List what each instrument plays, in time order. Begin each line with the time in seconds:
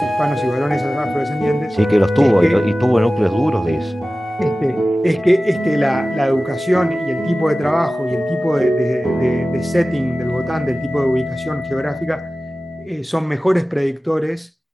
Already playing: nylon-string guitar A2, flute G#5
0.02 nylon-string guitar D#5
0.36 nylon-string guitar B4
0.71 nylon-string guitar D#4, flute F#5
1.05 nylon-string guitar B3
1.41 nylon-string guitar A3
1.76 nylon-string guitar G#2, flute B4
2.15 nylon-string guitar B3
2.56 nylon-string guitar E4
2.94 nylon-string guitar B4, flute G#5
3.32 nylon-string guitar E4
3.67 nylon-string guitar B3
4.01 nylon-string guitar A2, flute F#5
4.39 nylon-string guitar A3
4.76 nylon-string guitar A3 E4
5.14 nylon-string guitar B2, flute E5
5.54 nylon-string guitar G#3
5.93 nylon-string guitar E4
6.33 nylon-string guitar G#4, flute E5
6.75 nylon-string guitar E4
7.17 nylon-string guitar G#3
7.62 nylon-string guitar B2, flute D#5
8.10 nylon-string guitar A3
8.59 nylon-string guitar A3 F#4
9.04 nylon-string guitar E2 B2 G#3 B3 E4 G#4, flute E5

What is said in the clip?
hispanos y varones afrodescendientes. Sí, que los tuvo y tuvo núcleos duros de eso. Este, es que, es que la, educación y el tipo de trabajo y el tipo de, setting del votante, el tipo de ubicación geográfica, eh, son mejores predictores